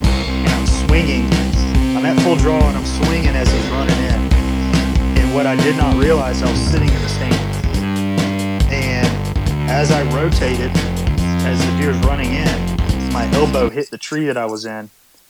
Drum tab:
CC |x---------------|----------------|x---------------|----------------|
HH |----o---o---o---|o---o---o---o---|----o---o---o---|o---o---o-------|
SD |----o-------o---|----o-------o---|----o-------o---|----o-------o---|
T1 |----------------|----------------|----------------|-------------o--|
T2 |----------------|----------------|----------------|--------------o-|
FT |----------------|----------------|----------------|---------------o|
BD |o-----o-o-----o-|o-----o-o-----o-|o-----o-o-----o-|o-----ooo-------|

CC |x---------------|----------------|----------------|----------------|
HH |--x-x-x-x-x-x-x-|x-x-x-x-x-x-x-x-|x-x-x-x-x-x-x-x-|x-x-x-x-x-x-x-x-|
SD |----o-------o---|----o-------o---|----o-------o---|----o-------oo--|
T1 |----------------|----------------|----------------|----------------|
T2 |----------------|----------------|----------------|----------------|
FT |----------------|----------------|----------------|----------------|
BD |o------oo-------|o------oo-------|o------oo-------|o------oo-------|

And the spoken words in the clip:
and i'm swinging. I'm at full draw and i'm swinging as he's running in and what I did not realize, I was sitting in the stand. And as I rotated, as the deer's running in, my elbow hit the tree that I was in.